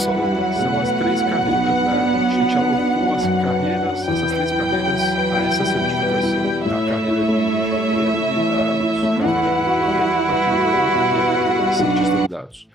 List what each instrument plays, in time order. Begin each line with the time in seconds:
Already playing: felt piano E2 E4 F#4 B4, cello G3, string section E4 F#4 B4, violin section F#5
0.16 felt piano E4
0.38 felt piano F#3
0.59 felt piano B2, cello A3
0.82 felt piano B4
1.04 felt piano E4
1.25 felt piano F#3
1.46 felt piano B1, cello B3, string section D4
1.70 felt piano B4
1.92 felt piano D4
2.14 felt piano F#3
2.57 felt piano B4
2.78 felt piano D4
3.01 felt piano F#3
3.21 felt piano F#2, cello F#3
3.44 felt piano B4
3.65 felt piano D4
3.86 felt piano F#3
4.07 felt piano E2, string section E3 E4 B4, violin section G5
4.30 felt piano B4
4.51 cello F#3, felt piano E4
4.72 felt piano F#3
5.16 felt piano B4
5.37 felt piano E4
5.59 felt piano G3
5.80 felt piano B2, cello G3
6.02 felt piano B4
6.23 felt piano E4
6.44 felt piano G3
6.65 felt piano A2, string section A3 C#5, cello A3, violin section E5
6.87 felt piano C#5
7.08 felt piano E4
7.29 felt piano A3
7.72 felt piano C#5
7.93 felt piano E4
8.14 felt piano A3
8.36 felt piano E3, cello A3
8.58 felt piano C#5
8.80 felt piano E4
9.03 felt piano A3
9.24 felt piano E2, string section G3 F#4 B4, cello E4, violin section F#5
9.46 felt piano B4
9.66 felt piano F#4
9.87 felt piano G3
10.30 felt piano B4
10.52 felt piano F#4
10.73 felt piano G3
10.95 felt piano B2
11.16 felt piano B4
11.38 felt piano F#4
11.59 felt piano G3
11.79 felt piano B1, string section F#3, cello D4
12.01 felt piano B4
12.23 felt piano F#4